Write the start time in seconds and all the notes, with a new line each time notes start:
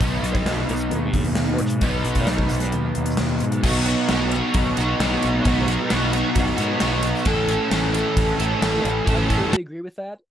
0.00 B1 B2 F#3 B3 D#4 F#4 B4, kick, closed hi-hat
0.23 B1, closed hi-hat
0.35 kick
0.46 B1, snare, closed hi-hat
0.69 B1, closed hi-hat
0.91 D#2, closed hi-hat
1.14 D#2, kick, closed hi-hat
1.24 closed hi-hat
1.35 D#2, snare, closed hi-hat
1.58 G#2, closed hi-hat
1.70 closed hi-hat
1.81 B1 B2 F#3 B3 D#4 F#4 B4, kick, closed hi-hat
2.05 B1, closed hi-hat
2.15 kick, closed hi-hat
2.27 B1, snare, closed hi-hat
2.38 kick
2.50 B1, closed hi-hat
2.60 snare, closed hi-hat
2.72 D#2, closed hi-hat
2.95 D#2, closed hi-hat
3.06 closed hi-hat
3.17 D#2, snare, closed hi-hat
3.40 G#2, closed hi-hat
3.52 closed hi-hat
3.63 B1 B2 F#3 B3 D#4 F#4, kick, crash
3.86 B3 D#4 F#4, ride
4.09 B1 B2 F#3 B3 D#4 F#4, snare, ride
4.31 D#4 F#4, ride
4.36 B3
4.54 B1, kick, ride
4.77 B1 B3 D#4 F#4, ride
4.99 B1 F#3 B3 D#4 F#4, snare, ride
5.22 B1, ride
5.45 B1 B2 F#3 B3 D#4 F#4, kick, ride
5.68 B3 D#4 F#4, ride
5.90 B1 B2 F#3 B3 D#4 F#4, snare, ride
6.13 B3 D#4 F#4, ride
6.35 B1, kick, ride
6.57 G#2 B3 D#4 F#4, ride
6.80 B1 F#3 B3 D#4 F#4, snare, ride
7.03 snare, ride
7.25 A1 A2 E3 A3 C#4 A4, kick, ride
7.48 A3 C#4 A4, ride
7.71 A1 A2 E3 A3 C#4 A4, snare, ride
7.92 A3 C#4 A4, ride
8.17 A1, kick, ride
8.38 A1 A3 C#4 A4, ride
8.59 A1 E3 A3 C#4 A4, snare, ride
8.85 A1, ride
9.05 A1 A2 E3 A3 C#4 A4, kick, ride
9.28 A3 C#4 A4, kick, ride
9.51 A1 A2 E3 A3 C#4 A4, snare, ride